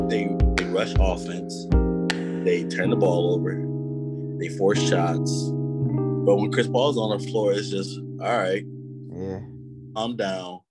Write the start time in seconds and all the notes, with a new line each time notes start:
Already playing: F3 C4 D#4 G4 G#4 C5
0.40 kick
0.58 finger snap
0.96 kick
1.70 F3 C4 D#4 G4 A#4, kick
2.10 finger snap
2.84 C#3 B3 D#4 E4
2.88 G#4
4.74 C#3 B3 D#4 E4
4.78 G#4
5.81 C3
5.86 A#3 D4
5.93 D#4
5.98 G4